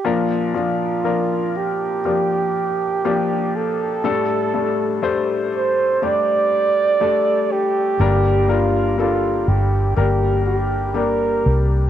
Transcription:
<<
  \new Staff \with { instrumentName = "Flugelhorn" } { \time 4/4 \key bes \major \tempo 4 = 60 f'8 f'4 g'2 a'8~ | a'4~ a'16 r16 c''8 d''4. g'8~ | g'8 f'8 f'8 g'8 g'8 g'8 bes'8. r16 | }
  \new Staff \with { instrumentName = "Upright piano" } { \time 4/4 \key bes \major <f bes d' bes'>8 <f bes d' f'>8 <f bes d' bes'>4 <f bes d' g'>4 <f bes d' g'>4 | <g a d' a'>8 <g a d' a'>8 <g a d' c''>4 <g a d' g'>4 <g a d' a'>4 | <g bes d' bes'>8 <g bes d' bes'>8 <g bes d' a'>4 <g bes d' bes'>4 <g bes d' g'>4 | }
  \new Staff \with { instrumentName = "Upright piano" } { \clef bass \time 4/4 \key bes \major bes,4. r2 r8 | a,4. r2 r8 | <g, d>4. r2 r8 | }
  \new Staff \with { instrumentName = "Fingered electric bass" } { \clef bass \time 4/4 \key bes \major r1 | r1 | g,,4. g,,8 g,,4. c,8 | }
>>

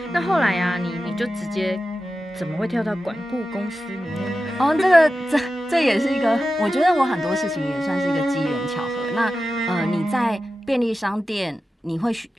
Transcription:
\new Staff \with { instrumentName = "Cello" } { \time 4/4 \key bes \phrygian \tempo 4 = 68 <f bes>4 aes4 ges8 f8 bes4 | <aes, ces'>8 bes8 ces'4 \tuplet 3/2 { des'4 ees'8 } f'8 ees'8 | des'4 ces'4 bes8 aes8 r4 | }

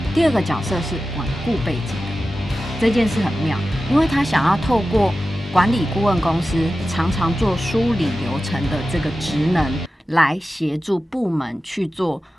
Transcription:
<<
  \new Staff \with { instrumentName = "Tonewheel organ" } { \clef bass \time 4/4 \key c \minor \tempo 4 = 98 <c g d'>1 | <c g d'>1~ | <c g d'>1~ | <c g d'>1 | }
  \new Staff \with { instrumentName = "Distorted electric guitar" } { \clef bass \time 4/4 \key c \minor g,4 c,4 ees,8 bes,8 g,4 | c,4 g,4 c,8 ees,4 f,8 | g,4 c,4 ees,8 f,4 c,8 | c,4 g,4 c,8 ees,4 f,8 | }
  \new Staff \with { instrumentName = "Distorted electric guitar" } { \clef bass \time 4/4 \key c \minor g,4 c,4 ees,8 bes,8 g,4 | c,4 g,4 c,8 ees,4 f,8 | g,4 c,4 ees,8 f,4 c,8 | c,4 g,4 c,8 ees,4 f,8 | }
  \new Staff \with { instrumentName = "Distorted electric guitar" } { \clef bass \time 4/4 \key c \minor g,4 c,4 ees,8 bes,8 g,4 | c,4 g,4 c,8 ees,4 f,8 | g,4 c,4 ees,8 f,4 c,8 | c,4 g,4 c,8 ees,4 f,8 | }
  \new Staff \with { instrumentName = "Picked electric bass" } { \clef bass \time 4/4 \key c \minor g,,4 c,,4 ees,,8 bes,,8 g,,4 | c,,4 g,,4 c,,8 ees,,4 f,,8 | g,,4 c,,4 ees,,8 f,,4 c,,8 | c,,4 g,,4 c,,8 ees,,4 f,,8 | }
  \new DrumStaff \with { instrumentName = "Drums" } \drummode { \time 4/4 <cymc bd>4 <cymc sn>4 <cymc bd>8 bd16 sn16 sn8 toml16 tomfh16 | <cymc bd>4 <cymc sn>8. sn16 <cymc bd>8 bd8 <cymc sn>8 bd8 | <cymc bd>4 <cymc sn>8. sn16 <cymc bd>8 bd16 sn16 <cymc sn>8 bd8 | <cymc bd>4 <cymc sn>8. sn16 <cymc bd>8 bd8 <cymc sn>8 bd8 | }
>>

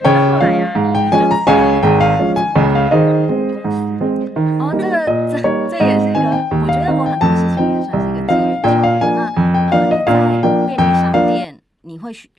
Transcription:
<<
  \new Staff \with { instrumentName = "Upright piano" } { \time 2/4 \key aes \major \tempo 4 = 84 << { g''8 f''8. g''16 aes''16 bes''16 | aes''8 g''16 f''8 aes''8 f''16 | ees''2~ | ees''4 ees''8 des''8 |
ees''8 aes''16 g''8 f''8 g''16 | a''8 g''4 f''8 | g''16 f''16 aes''8. g''16 f''16 ees''16 | f''8 g''8 g''8 f''8 | } \\ { des''8 r4. | <des'' f''>8 r4. | <aes' c''>2~ | <aes' c''>4. r8 |
r2 | r2 | r2 | r2 | } >> }
  \new Staff \with { instrumentName = "Upright piano" } { \clef bass \time 2/4 \key aes \major des8 <f aes des'>8 aes,8 <f aes des'>8 | <des, des>8 <aes,, aes,>8 <f aes des'>8 <des, des>8 | ees8 <aes c'>8 aes,8 <aes c'>8 | ees8 <g bes ees'>8 bes,8 <g bes ees'>8 |
<aes, c'>8 <ees c' ees'>8 ees,8 <ees c' ees'>8 | <f, a>8 <f c' ees'>8 c,8 <f c' ees'>8 | <bes, d'>8 <f bes d'>8 f,8 <f bes d'>8 | <bes, d'>8 <f bes d'>8 f,8 <f bes d'>8 | }
>>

